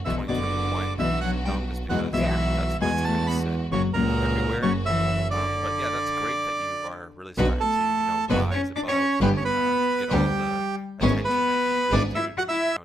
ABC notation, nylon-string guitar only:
X:1
M:4/4
L:1/8
Q:1/4=132
K:Bm
V:1 name="Nylon-string guitar"
[B,,D,B,DF] [B,,D,B,DF] z2 [B,,D,B,DF] z3 | [B,,E,^G,B,F] [B,,E,G,B,F] z2 [B,,E,G,B,F] z3 | [C,F,^A,CF] [C,F,A,CF] z2 [C,F,A,CF] z3 | z8 |
[B,,D,B,DF] z3 [B,,D,B,DF] z3 | [D,G,B,DG] z3 [D,G,B,DG] z3 | [^G,B,E] z3 [G,B,E] z3 |]